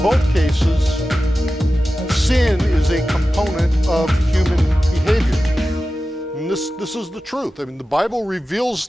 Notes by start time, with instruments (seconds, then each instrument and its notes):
Already playing: string machine D#4 A#4 D#5, ambient pad D#4 A#4 D#5
0.12 acid bass D#2, kick, snare, clap, closed hi-hat, tambourine
0.24 acid bass A#2, open hi-hat, tambourine
0.36 acid bass D#2, closed hi-hat, open hi-hat, tambourine
0.49 acid bass C#2, finger snap, kick, closed hi-hat, tambourine
0.61 acid bass F2, kick, snare, closed hi-hat, tambourine
0.74 acid bass D#2
0.86 acid bass D#2, snare, open hi-hat, tambourine
0.98 acid bass A#2, snare, closed hi-hat, tambourine
1.11 acid bass D#2, kick, snare, clap, closed hi-hat, tambourine
1.23 acid bass F#2, closed hi-hat, tambourine
1.35 acid bass D#2, closed hi-hat, open hi-hat, tambourine
1.48 acid bass C#2, finger snap, closed hi-hat, tambourine
1.60 acid bass D#2, string machine F#5, kick, closed hi-hat, tambourine
1.73 acid bass D#3, snare
1.85 acid bass D#2, closed hi-hat, open hi-hat, tambourine
1.98 acid bass F#3, snare, closed hi-hat
2.10 acid bass D#2, kick, snare, clap, closed hi-hat, tambourine
2.23 acid bass A#2, open hi-hat, tambourine
2.34 acid bass D#2, closed hi-hat, open hi-hat, tambourine
2.47 acid bass C#2, finger snap, kick, snare, closed hi-hat, tambourine
2.59 acid bass F2, kick, snare, closed hi-hat, tambourine
2.72 acid bass D#2, snare, clap
2.84 acid bass D#2, snare, closed hi-hat, open hi-hat, tambourine
2.97 acid bass A#2, closed hi-hat, tambourine
3.09 acid bass D#2, kick, snare, clap, closed hi-hat, tambourine
3.22 acid bass F#2, closed hi-hat, tambourine
3.34 acid bass D#2, snare, closed hi-hat, open hi-hat, tambourine
3.47 acid bass C#2, finger snap, closed hi-hat, tambourine
3.58 acid bass D#2, kick, closed hi-hat, tambourine
3.71 acid bass D#3, snare, closed hi-hat, tambourine
3.83 acid bass D#2, closed hi-hat, open hi-hat, tambourine
3.96 acid bass F#3, closed hi-hat, tambourine
4.08 acid bass D#2, kick, snare, clap, closed hi-hat, tambourine
4.21 acid bass A#2, closed hi-hat, open hi-hat, tambourine
4.33 acid bass D#2, closed hi-hat, open hi-hat, tambourine
4.46 acid bass C#2, finger snap, kick, snare, closed hi-hat
4.57 acid bass F2, kick, snare, closed hi-hat, tambourine
4.70 acid bass D#2, clap
4.83 acid bass D#2, closed hi-hat, open hi-hat, tambourine
4.95 acid bass D#2, snare, closed hi-hat, tambourine
5.07 acid bass D#2, kick, snare, clap, closed hi-hat, tambourine
5.13 snare, closed hi-hat
5.20 acid bass F#3, finger snap, snare, closed hi-hat, tambourine
5.26 snare, closed hi-hat
5.32 acid bass D#3, kick, snare, closed hi-hat, open hi-hat, tambourine
5.44 acid bass D#3, finger snap, snare, closed hi-hat, tambourine
5.57 acid bass D#2, ambient pad D#4, string machine D#4 A#4 D#5, snare, open hi-hat
5.65 ambient pad A#4
5.72 ambient pad A#5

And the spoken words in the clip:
both cases, sin is a component of human behavior. And this, this is the truth. I mean, the Bible reveals